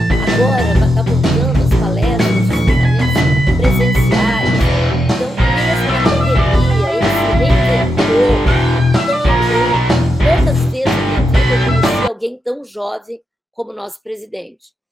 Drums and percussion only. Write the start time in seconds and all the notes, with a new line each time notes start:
0.10 kick, open hi-hat
0.27 snare, open hi-hat
0.59 open hi-hat
0.75 kick, open hi-hat
1.07 open hi-hat
1.24 snare, open hi-hat
1.54 kick, open hi-hat
1.71 kick, open hi-hat
2.02 kick, open hi-hat
2.19 snare, open hi-hat
2.51 open hi-hat
2.67 kick, open hi-hat
2.99 open hi-hat
3.15 snare, open hi-hat
3.47 kick, open hi-hat
3.64 kick, open hi-hat
3.95 kick, open hi-hat
4.12 snare, open hi-hat
4.45 snare
4.53 snare
4.60 kick, crash
5.09 snare, open hi-hat
5.40 kick
5.58 open hi-hat
5.98 snare
6.05 snare, open hi-hat
6.36 kick
6.53 kick, open hi-hat
7.02 snare, open hi-hat
7.33 kick
7.50 kick, open hi-hat
7.98 snare, open hi-hat
8.29 kick
8.46 kick, open hi-hat
8.94 snare, open hi-hat
9.25 kick
9.42 open hi-hat
9.89 snare, open hi-hat
10.21 kick
10.38 kick, open hi-hat
10.54 snare
10.86 snare, open hi-hat
11.17 kick
11.34 kick, open hi-hat
11.83 snare, open hi-hat